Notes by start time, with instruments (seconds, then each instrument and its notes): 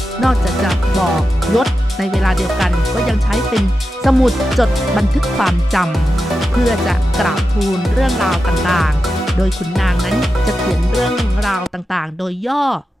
Already playing: analog synth pad G3 F#5 E6, sub drop
0.11 closed hi-hat, tambourine
0.23 analog synth bass E2, supersaw synth G3 B3 E4 F#4 B4, grand piano B4, kick, closed hi-hat, tambourine
0.35 closed hi-hat, tambourine
0.47 open hi-hat, tambourine
0.59 analog synth bass E2, supersaw synth G3 B3 E4 F#4 D5, grand piano D5, closed hi-hat, tambourine
0.71 kick, clap, closed hi-hat, tambourine
0.83 analog synth bass E2, supersaw synth G3 B3 E4 F#4 B4, grand piano B4, closed hi-hat, tambourine, high woodblock
0.94 open hi-hat, tambourine
1.06 analog synth bass E2, supersaw synth G3 B3 E4 F#4 D5, grand piano D5, closed hi-hat, tambourine
1.18 kick, closed hi-hat, tambourine
1.30 closed hi-hat, tambourine
1.42 analog synth bass E2, supersaw synth G3 B3 E4 F#4 B4, grand piano B4, open hi-hat, tambourine, high woodblock
1.54 closed hi-hat, tambourine
1.66 kick, clap, closed hi-hat, tambourine
1.78 closed hi-hat, tambourine
1.90 open hi-hat, tambourine
2.02 closed hi-hat, tambourine
2.14 analog synth bass B1, supersaw synth D#4 F#4 B4, analog synth pad B4 D#6, grand piano B4, kick, closed hi-hat, tambourine
2.25 closed hi-hat, tambourine
2.37 open hi-hat, tambourine, high woodblock
2.49 analog synth bass B1, supersaw synth D#4 F#4 D#5, grand piano D#5, closed hi-hat, tambourine
2.61 kick, clap, closed hi-hat, tambourine
2.73 analog synth bass B1, supersaw synth D#4 F#4 B4, grand piano B4, closed hi-hat, tambourine, high woodblock
2.85 open hi-hat, tambourine
2.97 analog synth bass B1, supersaw synth D#4 F#4 D#5, grand piano D#5, closed hi-hat, tambourine
3.09 kick, closed hi-hat, tambourine
3.21 closed hi-hat, tambourine
3.33 analog synth bass B1, supersaw synth D#4 F#4 B4, grand piano B4, open hi-hat, tambourine
3.45 closed hi-hat, tambourine
3.56 kick, clap, closed hi-hat, tambourine
3.68 closed hi-hat, tambourine
3.80 open hi-hat, tambourine
3.92 closed hi-hat, tambourine
4.04 analog synth bass C2, supersaw synth G3 C4 D4 E4 C5, grand piano C5, analog synth pad C5 E5 D6, kick, closed hi-hat, tambourine
4.16 closed hi-hat, tambourine
4.28 open hi-hat, tambourine
4.40 analog synth bass C2, supersaw synth G3 C4 D4 E4 D5, grand piano D5, closed hi-hat, tambourine
4.52 kick, clap, closed hi-hat, tambourine
4.64 analog synth bass C2, supersaw synth G3 C4 D4 E4 C5, grand piano C5, closed hi-hat, tambourine, high woodblock
4.76 open hi-hat, tambourine
4.87 analog synth bass C2, supersaw synth G3 C4 D4 E4 D5, grand piano D5, closed hi-hat, tambourine
4.99 kick, closed hi-hat, tambourine
5.11 closed hi-hat, tambourine
5.23 analog synth bass C2, supersaw synth G3 C4 D4 E4 C5, grand piano C5, open hi-hat, tambourine, high woodblock
5.35 closed hi-hat, tambourine
5.47 kick, clap, closed hi-hat, tambourine
5.59 closed hi-hat, tambourine
5.71 open hi-hat, tambourine
5.83 closed hi-hat, tambourine
5.94 analog synth bass E2, analog synth pad G3 F#5 E6, supersaw synth G3 B3 E4 F#4 B4, grand piano B4, kick, closed hi-hat, tambourine
6.06 closed hi-hat, tambourine
6.18 open hi-hat, tambourine, high woodblock
6.30 analog synth bass E2, supersaw synth G3 B3 E4 F#4 D5, grand piano D5, closed hi-hat, tambourine
6.42 kick, clap, closed hi-hat, tambourine
6.54 analog synth bass E2, supersaw synth G3 B3 E4 F#4 B4, grand piano B4, closed hi-hat, tambourine, high woodblock
6.66 open hi-hat, tambourine
6.78 analog synth bass E2, supersaw synth G3 B3 E4 F#4 D5, grand piano D5, closed hi-hat, tambourine
6.90 kick, closed hi-hat, tambourine
7.02 closed hi-hat, tambourine
7.14 analog synth bass E2, supersaw synth G3 B3 E4 F#4 B4, grand piano B4, open hi-hat, tambourine
7.26 closed hi-hat, tambourine
7.37 kick, clap, closed hi-hat, tambourine
7.49 closed hi-hat, tambourine
7.61 open hi-hat, tambourine
7.73 closed hi-hat, tambourine
7.85 analog synth bass E2, supersaw synth G3 B3 E4 F#4 B4, grand piano B4, analog synth pad F#5, kick, closed hi-hat, tambourine
7.97 closed hi-hat, tambourine
8.09 open hi-hat, tambourine
8.21 analog synth bass E2, supersaw synth G3 B3 E4 F#4 D5, grand piano D5, closed hi-hat, tambourine
8.33 kick, clap, closed hi-hat, tambourine
8.44 analog synth bass E2, supersaw synth G3 B3 E4 F#4 B4, grand piano B4, closed hi-hat, tambourine, high woodblock
8.56 open hi-hat, tambourine
8.68 analog synth bass E2, supersaw synth G3 B3 E4 F#4 D5, grand piano D5, closed hi-hat, tambourine
8.80 kick, closed hi-hat, tambourine
8.92 closed hi-hat, tambourine
9.04 analog synth bass E2, supersaw synth G3 B3 E4 F#4 B4, grand piano B4, open hi-hat, tambourine, high woodblock
9.16 closed hi-hat, tambourine
9.28 kick, clap, closed hi-hat, tambourine
9.40 closed hi-hat, tambourine
9.52 open hi-hat, tambourine
9.64 closed hi-hat, tambourine
9.75 analog synth bass B1, supersaw synth D#4 F#4 B4, analog synth pad B4 F#5 D#6, grand piano B4, kick, closed hi-hat, tambourine
9.87 closed hi-hat, tambourine
9.99 open hi-hat, tambourine, high woodblock
10.11 analog synth bass B1, supersaw synth D#4 F#4 D#5, grand piano D#5, closed hi-hat, tambourine
10.23 kick, clap, closed hi-hat, tambourine
10.35 analog synth bass B1, supersaw synth D#4 F#4 B4, grand piano B4, closed hi-hat, tambourine, high woodblock
10.47 open hi-hat, tambourine
10.59 analog synth bass B1, supersaw synth D#4 F#4 D#5, grand piano D#5, closed hi-hat, tambourine
10.71 kick, closed hi-hat, tambourine
10.83 closed hi-hat, tambourine
10.95 analog synth bass B1, supersaw synth D#4 F#4 B4, grand piano B4, open hi-hat, tambourine
11.06 closed hi-hat, tambourine
11.18 kick, clap, closed hi-hat, tambourine
11.30 closed hi-hat, tambourine
11.42 open hi-hat, tambourine
11.54 closed hi-hat, tambourine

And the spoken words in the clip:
นอกจากจะบอกยศในเวลาเดียวกันก็ยังใช้เป็นสมุดจดบันทึกความจำเพื่อจะกราบทูลเรื่องราวต่างๆ โดยขุนนางนั้นจะเขียนเรื่องราวต่างๆ โดยย่อ